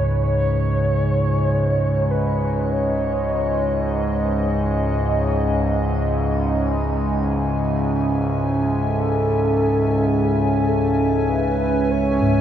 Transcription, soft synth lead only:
0.00 0.27 C#5 loud
0.27 2.12 C#5 loud
2.11 2.74 B4 loud
2.72 4.56 C#5 medium
8.85 10.08 A4 medium
10.06 10.70 G#4 loud
10.68 11.31 A4 medium
11.29 11.93 B4 loud
11.91 12.41 C#5 loud

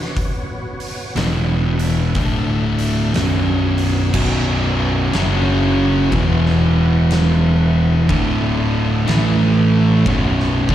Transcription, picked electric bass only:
1.16 2.11 E1 medium
2.15 3.11 D1 medium
3.15 4.10 B0 medium
4.14 5.09 B0 loud
5.13 6.08 F#1 loud
6.12 8.05 E1 loud
8.09 9.04 D1 medium
9.08 10.02 A1 loud
10.06 10.65 B0 medium
10.69 10.74 D1 loud

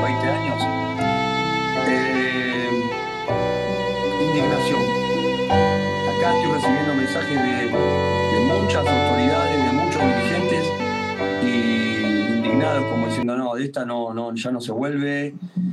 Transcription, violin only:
0.00 0.97 E4 medium
0.99 2.17 A4 medium
2.15 2.54 G4 soft
2.53 2.93 B4 medium
2.91 3.30 A4 soft
3.30 5.47 B4 medium
5.51 6.65 B4 medium
6.63 7.74 G4 medium
7.75 8.88 B4 medium
8.86 10.01 A4 medium
9.99 10.41 G4 medium
10.39 10.81 B4 medium
10.80 11.19 A4 medium
11.19 12.45 G4 medium
12.48 13.23 E4 soft

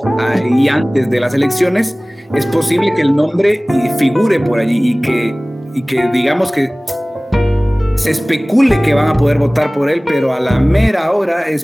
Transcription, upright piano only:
0.03 0.59 A2 loud
0.03 0.60 B3 medium
0.03 0.61 C4 medium
0.03 0.61 E4 medium
0.07 0.62 G4 medium
0.74 2.00 A2 medium
0.74 2.02 G3 medium
0.74 2.00 B3 medium
0.74 2.01 C4 medium
0.74 2.01 E4 medium
2.30 3.42 A2 medium
2.30 3.43 B3 medium
2.30 3.43 C4 medium
2.30 3.43 E4 medium
2.34 2.41 F#4 medium
2.41 3.47 G4 medium
3.68 4.24 D3 loud
3.68 4.25 A3 medium
3.68 4.25 C4 medium
3.68 4.26 F4 loud
3.68 4.25 E5 medium
4.38 4.92 D3 medium
4.38 4.92 A3 medium
4.38 4.93 C4 medium
4.38 4.93 E4 medium
4.42 4.94 F4 medium
5.03 5.79 D3 medium
5.03 5.80 A3 medium
5.03 5.80 C4 medium
5.03 5.81 E4 medium
5.03 5.81 G4 medium
5.97 6.39 A5 medium
6.43 6.85 F5 medium
6.69 6.86 D5 medium
6.88 7.13 B4 medium
6.88 7.30 E5 medium
7.15 7.57 C5 medium
7.32 7.88 G3 medium
7.32 7.88 A#3 medium
7.32 7.89 D4 medium
7.36 7.90 F4 loud
8.02 8.56 A3 medium
8.02 8.57 A#3 medium
8.02 8.57 D4 medium
8.06 8.58 E4 medium
8.67 8.89 A3 medium
8.67 8.90 A#3 medium
8.67 8.90 D4 medium
8.67 8.91 F4 medium
8.94 10.37 G3 medium
8.94 10.38 A#3 medium
8.94 10.38 D4 medium
8.94 10.39 G4 medium
10.49 10.89 G3 medium
10.49 10.89 A#3 medium
10.49 10.89 D4 medium
10.53 10.89 D#4 medium

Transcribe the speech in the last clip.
ah, y antes de las elecciones, es posible que el nombre figure por allí y que, y que digamos que se especule que van a poder votar por él, pero a la mera hora es